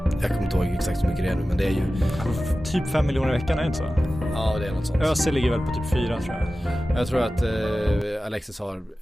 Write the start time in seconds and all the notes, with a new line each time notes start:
Already playing: D5
0.05 A#1 A#3 D4 F4, kick, closed hi-hat, cowbell
0.30 A#3 D4 F4 F5, cross-stick, closed hi-hat, cowbell
0.38 F5
0.43 F5, cross-stick, closed hi-hat
0.53 F5, kick, closed hi-hat, cowbell
0.60 F5
0.69 F5
0.76 G1 A#3 D4 F4 F5, cross-stick, closed hi-hat, cowbell
0.83 F5
0.91 F5, closed hi-hat
0.98 F5
1.04 F5, kick, closed hi-hat, cowbell
1.13 A#1 F5
1.27 A#3 D4 F4, cross-stick, closed hi-hat
1.40 closed hi-hat
1.52 A#1, kick, closed hi-hat, cowbell
1.63 A#3 D4 G4
1.77 snare
1.89 floor tom
2.01 D#2 A#3 D#4 G4 D5, kick, closed hi-hat, cowbell
2.25 A#3 D#4 F4, cross-stick, closed hi-hat, cowbell
2.38 D#5, closed hi-hat
2.50 kick, closed hi-hat, cowbell
2.74 C2 A#3 D#4 G4 G5, closed hi-hat
2.87 closed hi-hat
2.99 kick, closed hi-hat, cowbell
3.11 D#2
3.23 A#3 D#4 G4 G5, cross-stick, closed hi-hat
3.36 closed hi-hat
3.48 D#2 F5, kick, closed hi-hat, cowbell
3.60 A#3 D#4 G4
3.73 D#5, closed hi-hat
3.85 closed hi-hat
3.96 D#2 C4 D#4 G4, kick, closed hi-hat, cowbell
4.21 C4 D#4 F4 D#5, cross-stick, closed hi-hat, cowbell
4.34 closed hi-hat
4.46 D#5, kick, closed hi-hat, cowbell
4.70 A#1 C4 D#4 A#4, closed hi-hat, cowbell
4.83 closed hi-hat
4.94 kick, closed hi-hat, cowbell
5.07 D#2
5.18 C4 D#4 G4 G5, cross-stick, closed hi-hat
5.31 closed hi-hat
5.43 D#2 C6, kick, closed hi-hat, cowbell
5.55 C4 D#4 A#4
5.68 A#5, closed hi-hat
5.80 closed hi-hat
5.91 F2 C4 F4 A4 A5, kick, closed hi-hat, cowbell
6.15 C4 F4 C5, cross-stick, closed hi-hat, cowbell
6.29 G5, closed hi-hat
6.41 kick, closed hi-hat, cowbell
6.64 D#2 C4 F4 A4 F5, closed hi-hat, cowbell
6.77 closed hi-hat
6.90 kick, closed hi-hat, cowbell
7.02 F2
7.13 C4 F4 G4 F5, cross-stick, closed hi-hat
7.27 closed hi-hat
7.38 F2, kick, closed hi-hat, cowbell
7.50 C4 F4 C5
7.63 D5, closed hi-hat
7.75 closed hi-hat
7.86 A#1 D4 F4 A#4, kick, closed hi-hat, cowbell